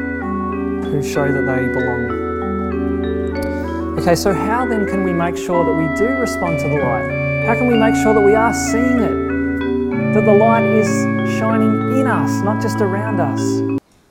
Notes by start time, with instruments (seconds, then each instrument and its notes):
Already playing: bass clarinet E2, marimba C#4, vibraphone C#4, clarinet B4
0.22 marimba G3, clarinet F#4
0.53 marimba C#4, clarinet G4
0.85 marimba G4
1.15 bass clarinet E2, marimba C#4, vibraphone F#4, clarinet B4
1.79 marimba A4
2.08 marimba E4, clarinet A4
2.42 marimba G3
2.71 marimba C#4, clarinet G4
3.04 marimba A4
3.32 clarinet D4, marimba C#5
3.64 clarinet E4
3.68 vibraphone E4
3.80 clarinet F#4
3.96 marimba E4, clarinet G4
4.28 marimba C#4, clarinet A4
4.58 marimba G4, clarinet B4
4.88 clarinet C#5
4.92 marimba C#4
5.23 marimba G4
5.52 bass clarinet E2, marimba B3, vibraphone C#4, clarinet E5
6.17 marimba F#4
6.45 marimba C#3, clarinet D5
6.77 marimba F#4, clarinet C#5
7.10 marimba C#3, clarinet D5
7.42 marimba A4
7.71 bass clarinet E2, marimba C#4, vibraphone C#4, clarinet F#5
8.36 marimba E4
8.67 marimba C#4, clarinet E5
8.98 marimba G4, clarinet A4
9.29 marimba C#4, clarinet B4
9.61 vibraphone B3, marimba G4
9.91 bass clarinet A2, marimba C#3, vibraphone A3, clarinet D5
10.55 marimba G4
10.87 marimba C#4, clarinet C#5
11.19 marimba F#4
11.50 marimba C#4, clarinet A4
11.81 marimba A4
12.12 marimba C#4, clarinet E4
12.76 marimba E4
13.07 marimba C#4
13.38 vibraphone C#4, marimba G4
13.69 marimba C#4